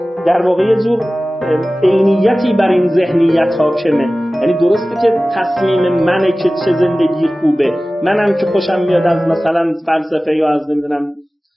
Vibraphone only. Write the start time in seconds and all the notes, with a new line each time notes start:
Already playing: B4
1.02 D#5
1.63 D5
1.85 C5
1.99 D5
2.05 D#5
2.47 D5
3.30 C5
3.51 A#4
3.73 D5
4.34 D#5
4.96 F5
5.58 D5
5.99 C5
6.20 D5
6.41 D#5
7.64 D5
8.27 C5
8.47 A#4
8.68 D5
9.10 C#5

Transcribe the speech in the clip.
در واقع یه جور عینیتی بر این ذهنیت حاکمه. یعنی درسته که تصمیم منه که چه زندگی خوبه. منم که خوشم میاد از مثلا فلسفه یا از نمی‌دونم